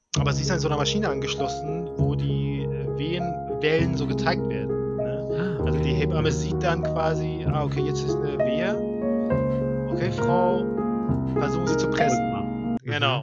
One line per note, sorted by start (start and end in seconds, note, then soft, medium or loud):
0.16 1.95 C#2 soft
0.46 0.95 G#3 soft
0.77 1.26 A#4 soft
1.07 1.56 G#4 soft
1.38 1.86 F5 soft
1.68 2.16 G#4 soft
1.99 3.76 C#2 soft
2.29 2.78 G#3 soft
2.58 3.07 A#4 soft
2.87 3.36 G#4 soft
3.19 3.67 F5 soft
3.50 3.79 G#4 soft
3.79 5.54 C2 soft
4.10 4.57 G#3 soft
4.38 4.86 A#4 soft
4.69 5.17 G#4 soft
4.98 5.46 D#5 soft
5.29 5.59 G#4 soft
5.59 7.43 D#2 soft
5.89 6.38 F#3 soft
6.21 6.70 A#4 soft
6.51 7.02 F#4 soft
6.83 7.34 D#5 soft
7.14 7.46 F#4 soft
7.46 9.28 C#2 soft
7.76 8.29 G#3 soft
7.76 8.09 F#4 soft
8.08 8.60 F4 soft
8.08 8.41 G#4 soft
8.40 8.90 A#3 soft
8.40 9.01 D#5 medium
8.73 9.20 G#3 soft
9.02 9.50 A#3 soft
9.02 9.32 C#5 medium
9.30 11.05 C#2 soft
9.30 10.19 C5 medium
9.61 10.08 G#3 soft
9.92 10.38 F4 soft
10.18 10.67 A#3 soft
10.18 10.78 A#4 medium
10.50 10.97 G#3 soft
10.77 11.09 A#3 soft
10.77 11.08 G#4 medium
11.09 12.77 C2 soft
11.36 11.89 G#3 soft
11.36 11.69 G#4 medium
11.67 12.20 D#4 soft
11.67 12.01 A#4 medium
11.99 12.51 A#3 soft
11.99 12.77 F5 medium
12.32 12.77 G#3 soft
12.64 12.77 A#3 soft